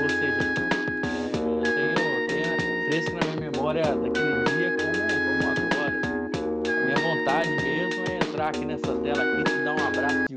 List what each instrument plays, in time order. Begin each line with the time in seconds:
Already playing: analog synth bass F2, vibraphone C4 D#4 F4 G#4, muted trumpet G#5
0.09 closed hi-hat
0.40 kick, closed hi-hat
0.56 analog synth bass A#1, kick, closed hi-hat
0.71 snare, closed hi-hat
0.88 kick
1.03 analog synth bass E2, kick, open hi-hat
1.32 analog synth bass D#2, vibraphone A#3 D#4 F#4 A#4, kick, closed hi-hat
1.64 vibraphone A#3 D#4 F#4 A#4, muted trumpet G#5, closed hi-hat
1.82 analog synth bass G#1
1.96 muted trumpet A#5, snare, closed hi-hat
2.28 analog synth bass A#1, muted trumpet A#5, closed hi-hat
2.44 closed hi-hat
2.58 analog synth bass A#1, kick, closed hi-hat
2.91 closed hi-hat
3.06 kick, closed hi-hat
3.21 snare, closed hi-hat
3.38 kick
3.53 analog synth bass E2, closed hi-hat
3.82 analog synth bass D#2, vibraphone C4 D#4 F#4 A#4, kick, closed hi-hat
4.14 vibraphone C4 D#4 F#4 A#4, muted trumpet F#5, closed hi-hat
4.32 analog synth bass D#2
4.46 muted trumpet G#5, snare, closed hi-hat
4.76 analog synth bass F2, vibraphone C4 D#4 F4 G#4, muted trumpet G#5, closed hi-hat
4.94 closed hi-hat
5.09 closed hi-hat
5.40 kick, closed hi-hat
5.56 analog synth bass A#1, kick, closed hi-hat
5.71 snare, closed hi-hat
5.88 kick
6.03 analog synth bass E2, kick, closed hi-hat
6.32 analog synth bass D#2, vibraphone A#3 D#4 F#4 A#4, kick, closed hi-hat
6.64 vibraphone A#3 D#4 F#4 A#4, muted trumpet G#5, closed hi-hat
6.82 analog synth bass G#1
6.96 muted trumpet A#5, snare, closed hi-hat
7.28 analog synth bass A#1, muted trumpet A#5, closed hi-hat
7.44 closed hi-hat
7.58 analog synth bass A#1, kick, closed hi-hat
7.91 closed hi-hat
8.06 kick, closed hi-hat
8.21 snare, closed hi-hat
8.38 kick
8.53 analog synth bass E2, closed hi-hat
8.82 analog synth bass D#2, vibraphone C4 D#4 F#4 A#4, kick, closed hi-hat
9.14 vibraphone C4 D#4 F#4 A#4, muted trumpet F#5, closed hi-hat
9.32 analog synth bass D#2
9.45 muted trumpet G#5, snare, closed hi-hat
9.76 analog synth bass F2, vibraphone C4 D#4 F4 G#4, muted trumpet G#5, snare, closed hi-hat
9.94 closed hi-hat
10.09 closed hi-hat